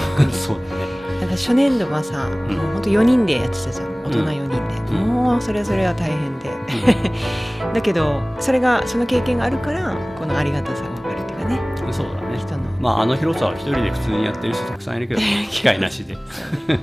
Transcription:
Already playing: fingered electric bass F#1, upright piano F#1 F#2 F#3 C#4 A#4
0.33 upright piano F#3 C#4 A#4
0.70 upright piano F#3 C#4 A#4
1.03 upright piano A#4
1.08 fingered electric bass F#1, upright piano C#4
1.46 upright piano F#3 C#4 A#4
1.84 upright piano F#3 C#4 A#4
2.19 fingered electric bass F#1, upright piano F#2 A#4
2.23 upright piano F#1 C#4
2.57 upright piano F#3 C#4 C#5
2.61 upright piano E4 A#4
2.94 upright piano F#3 B4
2.98 upright piano D4 F#4 C#5
3.34 fingered electric bass F#1, upright piano A#4
3.38 upright piano C#4
3.75 upright piano F#3 C#4 A#4
4.11 upright piano F#3 C#4 A#4
4.50 upright piano A1 A2 A3 C#4 B4
4.54 fingered electric bass A1, upright piano E4
4.93 upright piano A3 C#4 E4
5.31 upright piano A3 C#4 B4
5.67 fingered electric bass A1, upright piano B4
5.72 upright piano E4
6.07 upright piano A3 C#4 B4
6.45 upright piano A3 C#4 B4
6.83 fingered electric bass A1, upright piano A1 A2 B4
6.88 upright piano E4
7.22 upright piano A3 C#4 F#4 B4 D5
7.60 upright piano A3 C#4 B4 E5
7.64 upright piano G4
7.99 fingered electric bass A1, upright piano E4 C#5
8.36 upright piano A3 C#4 B4
8.76 upright piano A3 C#4 A4 B4
9.13 fingered electric bass F#1, upright piano F#1 F#2 F#3 E4 A4 B4
9.51 upright piano F#3 E4 A4
9.91 upright piano F#3 E4 A4
10.29 fingered electric bass F#1, upright piano E4 B4
10.65 upright piano F#3 E4 C#5
10.69 upright piano A4
11.04 upright piano F#3 E4 A4 B4
11.08 upright piano D4
11.41 fingered electric bass F#1, upright piano F#1 F#2 A4
11.45 upright piano C#4
11.51 upright piano G4
11.57 upright piano A4
11.62 upright piano C#4
11.81 upright piano F#3 E4 A4
12.21 upright piano F#3 E4 A4
12.58 fingered electric bass F#1
12.97 upright piano F#3 E4 A4
13.34 upright piano F#3 E4 A4 F#5
13.38 upright piano F#4
13.73 upright piano B1 B2 F#3 D4 E4 B4 E5, fingered electric bass B1, kick, closed hi-hat
14.11 upright piano F#3 D4 B4, closed hi-hat
14.51 upright piano F#3 D4 B4, closed hi-hat

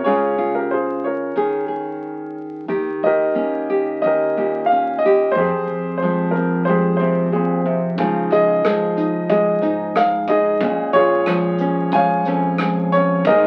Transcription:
0.04 nylon-string guitar C#3 G#3 C#4 F4, grand piano G#4 C#5
0.38 nylon-string guitar F4
0.55 grand piano G4 A#4
0.71 grand piano G#4 C5
1.04 grand piano A#4 C#5
1.36 nylon-string guitar D#3 C#4 G#4
1.68 nylon-string guitar G#4
2.68 upright bass D#2, nylon-string guitar D#3 G4
3.03 upright bass D#2, grand piano G4 A#4 D#5
3.35 nylon-string guitar A#3 C#4
3.70 nylon-string guitar G4
4.02 upright bass D#2, nylon-string guitar C#4, grand piano G4 D#5
4.07 grand piano A#4
4.37 nylon-string guitar A#2 G4
4.66 grand piano F5
4.72 nylon-string guitar C#4
4.99 grand piano D#5
5.06 nylon-string guitar G4
5.32 upright bass F2, grand piano C5
5.37 nylon-string guitar F2 C4, grand piano G4 G#4
5.67 upright bass F2
5.98 grand piano C5
6.02 nylon-string guitar F3 G#3
6.31 grand piano A#4
6.36 nylon-string guitar C4
6.65 upright bass F2, nylon-string guitar G#3, grand piano C5
6.69 grand piano G4 G#4
6.97 nylon-string guitar C3 C4, grand piano C5
7.32 nylon-string guitar A#2, grand piano C4 G#4
7.66 nylon-string guitar C3
7.98 upright bass C#2, nylon-string guitar C#3 F3 G#3 D#4 F4, kick, closed hi-hat
8.31 upright bass C#2, grand piano G#4 D#5, closed hi-hat
8.64 nylon-string guitar F3 G#3, cross-stick, closed hi-hat
8.97 nylon-string guitar D#4, closed hi-hat
9.29 upright bass C#2, nylon-string guitar G#3, grand piano G#4 D#5, kick, closed hi-hat
9.62 nylon-string guitar G#2 D#4, closed hi-hat
9.95 nylon-string guitar G#3, grand piano F5, cross-stick, closed hi-hat
10.28 nylon-string guitar D#4, grand piano G#4 D#5, kick, closed hi-hat
10.60 upright bass A#1, nylon-string guitar A#2 C#4, kick, closed hi-hat
10.93 upright bass A#1, grand piano F4 G#4 C#5, closed hi-hat
11.26 nylon-string guitar F3 G#3, cross-stick, closed hi-hat
11.58 nylon-string guitar C#4, closed hi-hat
11.91 upright bass A#1, nylon-string guitar G#3, grand piano C#5 F5 G#5, kick, closed hi-hat
12.25 nylon-string guitar F2 C#4, closed hi-hat
12.58 nylon-string guitar G#3, cross-stick, closed hi-hat
12.92 grand piano C#5, closed hi-hat
12.96 nylon-string guitar C#4
13.24 upright bass G#1, nylon-string guitar G#2, string section A#2 G#3 D#4, grand piano A#4 D#5, kick, closed hi-hat
13.28 nylon-string guitar D#3 A#3 D#4 G#4

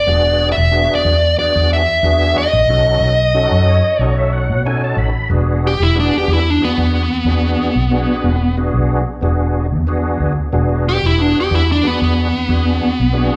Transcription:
Already playing: lead electric guitar D5
0.06 fingered electric bass E1, tonewheel organ B3 D4 F#4 G#4
0.52 lead electric guitar E5
0.58 fingered electric bass E1
0.71 tonewheel organ B3 D4 F#4 G#4
0.95 lead electric guitar D5
1.05 fingered electric bass E2
1.38 tonewheel organ B3 D4 F#4 G#4, lead electric guitar D5
1.56 fingered electric bass E2
1.73 lead electric guitar E5
2.03 fingered electric bass E2, tonewheel organ B3 D4 F#4 G#4
2.38 lead electric guitar D#5
2.53 fingered electric bass A1
2.68 fingered electric bass B1, tonewheel organ C#4 D#4 F#4 A4
3.01 fingered electric bass B1
3.34 tonewheel organ C#4 D#4 F#4 A4
3.51 fingered electric bass F#2
3.68 tonewheel organ C#5
3.99 fingered electric bass B1, tonewheel organ C#4 D#4 F#4 A4 D#5, lead electric guitar C#5
4.18 tonewheel organ E5
4.33 tonewheel organ F#5
4.50 fingered electric bass B2
4.65 tonewheel organ C#4 D#4 F#4 A4 G#5
4.84 tonewheel organ A5
4.97 fingered electric bass A1, tonewheel organ B5
5.30 fingered electric bass E1, tonewheel organ B3 D4 F#4 G#4
5.67 lead electric guitar G4
5.80 fingered electric bass E1, lead electric guitar E4
5.95 tonewheel organ B3 D4 F#4 G#4
6.00 lead electric guitar D4
6.18 lead electric guitar G4
6.28 fingered electric bass E2
6.33 lead electric guitar E4
6.50 lead electric guitar D4
6.60 tonewheel organ B3 D4 F#4 G#4
6.64 lead electric guitar B3
6.78 fingered electric bass E2
7.25 fingered electric bass E2, tonewheel organ B3 D4 F#4 G#4
7.76 fingered electric bass B1
7.91 tonewheel organ B3 D4 F#4 G#4
8.24 fingered electric bass E1
8.57 tonewheel organ B3 D4 F#4 G#4
8.74 fingered electric bass B1
9.21 fingered electric bass E1, tonewheel organ B3 D4 F#4 G#4
9.72 fingered electric bass E2
9.87 tonewheel organ B3 D4 F#4 G#4
10.20 fingered electric bass D2
10.53 fingered electric bass E1, tonewheel organ B3 D4 F#4 G#4
10.89 lead electric guitar G4
11.03 fingered electric bass E1, lead electric guitar E4
11.18 tonewheel organ B3 D4 F#4 G#4, lead electric guitar D4
11.40 lead electric guitar G4
11.51 fingered electric bass E2, lead electric guitar E4
11.72 lead electric guitar D4
11.83 tonewheel organ B3 D4 F#4 G#4, lead electric guitar B3
12.02 fingered electric bass E2
12.48 fingered electric bass E2, tonewheel organ B3 D4 F#4 G#4
13.00 fingered electric bass B1
13.13 tonewheel organ B3 D4 F#4 G#4

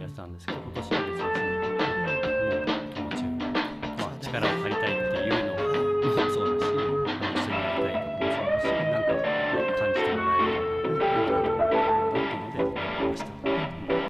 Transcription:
0.48 overdriven electric guitar A2 E3, kick, closed hi-hat
0.75 overdriven electric guitar A2 E3, closed hi-hat
0.91 overdriven electric guitar A2 E3, lead electric guitar G4, snare, closed hi-hat
1.19 overdriven electric guitar A2 E3, lead electric guitar A4, closed hi-hat
1.35 overdriven electric guitar A2 F#3, kick, closed hi-hat
1.62 overdriven electric guitar A2 F#3, closed hi-hat
1.77 overdriven electric guitar A2 E3, lead electric guitar A4, snare, closed hi-hat
2.05 overdriven electric guitar A2 E3, lead electric guitar C5, closed hi-hat
2.23 overdriven electric guitar D3 A3, kick, closed hi-hat
2.50 overdriven electric guitar D3 A3, closed hi-hat
2.67 overdriven electric guitar D3 A3, snare, closed hi-hat
2.95 overdriven electric guitar D3 A3, closed hi-hat
3.11 overdriven electric guitar D3 B3, kick, closed hi-hat
3.39 overdriven electric guitar D3 B3, snare, closed hi-hat
3.55 overdriven electric guitar D3 A3, snare, closed hi-hat
3.83 overdriven electric guitar D3 A3, kick, closed hi-hat
3.98 overdriven electric guitar A2 E3, kick, closed hi-hat
4.26 overdriven electric guitar A2 E3, closed hi-hat
4.43 overdriven electric guitar A2 E3, lead electric guitar G4, snare, closed hi-hat
4.71 overdriven electric guitar A2 E3, lead electric guitar A4, closed hi-hat
4.86 overdriven electric guitar A2 F#3, lead electric guitar C5, kick, closed hi-hat
5.15 overdriven electric guitar A2 F#3, lead electric guitar C#5, closed hi-hat
5.30 overdriven electric guitar A2 E3, lead electric guitar C#5, snare, closed hi-hat
5.57 overdriven electric guitar A2 E3, lead electric guitar G#4, closed hi-hat
5.74 overdriven electric guitar E2 B2, kick, closed hi-hat
6.02 overdriven electric guitar E2 B2, snare, closed hi-hat
6.17 overdriven electric guitar E2 B2, snare, closed hi-hat
6.45 overdriven electric guitar E2 B2, closed hi-hat
6.61 overdriven electric guitar E2 C#3, kick, snare
6.77 snare
6.89 overdriven electric guitar E2 C#3
7.05 overdriven electric guitar E2 B2, snare
7.21 snare
7.33 overdriven electric guitar E2 B2, snare
7.49 fingered electric bass A1, overdriven electric guitar A2 G3 C#4 E4
7.54 lead electric guitar E5
7.76 fingered electric bass A1, reed electric piano C#4 E4 G4 B4, muted overdriven electric guitar stroke
7.93 fingered electric bass D2, lead electric guitar E5, muted overdriven electric guitar stroke
8.20 fingered electric bass D2, overdriven electric guitar A2 G3 C#4 E4, reed electric piano C#4 E4 G4 A4
8.36 fingered electric bass C#2, lead electric guitar D#5, muted overdriven electric guitar stroke
8.63 fingered electric bass C#2, overdriven electric guitar A2 G3 C#4 E4, reed electric piano C#4 E4 G4 B4
8.81 fingered electric bass A1, muted overdriven electric guitar stroke
9.07 fingered electric bass A1, reed electric piano C#4 E4 G4 B4, lead electric guitar C#5, muted overdriven electric guitar stroke
9.24 fingered electric bass D2, overdriven electric guitar D3 A3 C4 F#4, lead electric guitar D5
9.51 fingered electric bass D2, reed electric piano C4 E4 F#4 A4, lead electric guitar C5, muted overdriven electric guitar stroke
9.68 fingered electric bass F#2, muted overdriven electric guitar stroke
9.95 overdriven electric guitar D3 A3 C4 F#4, reed electric piano C4 E4 F#4 A4, lead electric guitar A4
10.12 fingered electric bass A2, lead electric guitar F#4, muted overdriven electric guitar stroke
10.38 fingered electric bass A2, overdriven electric guitar D3 A3 C4 F#4, reed electric piano C4 E4 F#4 A4
10.42 lead electric guitar A4
10.55 fingered electric bass F#2, muted overdriven electric guitar stroke
10.83 fingered electric bass B1, reed electric piano C4 E4 F#4 C5, muted overdriven electric guitar stroke
11.00 fingered electric bass A1, overdriven electric guitar A2 G3 C#4 E4, upright piano G4
11.15 upright piano E4
11.27 fingered electric bass A1, reed electric piano C#4 E4 G4 B4, upright piano G4, muted overdriven electric guitar stroke
11.43 fingered electric bass D2, upright piano A4, muted overdriven electric guitar stroke
11.59 upright piano E5
11.71 fingered electric bass D2, overdriven electric guitar A2 G3 C#4 E4, reed electric piano C#4 E4 G4 B4, upright piano A5
11.88 fingered electric bass C#2, upright piano A5, muted overdriven electric guitar stroke
12.13 fingered electric bass C#2, overdriven electric guitar A2 G3 C#4 E4, reed electric piano C#4 E4 G4 A4
12.31 fingered electric bass A1, muted overdriven electric guitar stroke
12.57 fingered electric bass A1, reed electric piano C#4 E4 G4 B4, muted overdriven electric guitar stroke
12.75 fingered electric bass A1, overdriven electric guitar A2 G3 C#4 E4
13.00 fingered electric bass A1, reed electric piano C#4 E4 G4 A4
13.04 muted overdriven electric guitar stroke
13.19 fingered electric bass C#2, muted overdriven electric guitar stroke
13.44 overdriven electric guitar A2 G3 C#4 E4, reed electric piano C#4 E4 G4 C#5
13.62 fingered electric bass E2, muted overdriven electric guitar stroke
13.88 fingered electric bass E2, overdriven electric guitar A2 G3 C#4 E4, reed electric piano C#4 E4 G4 B4
14.05 muted overdriven electric guitar stroke

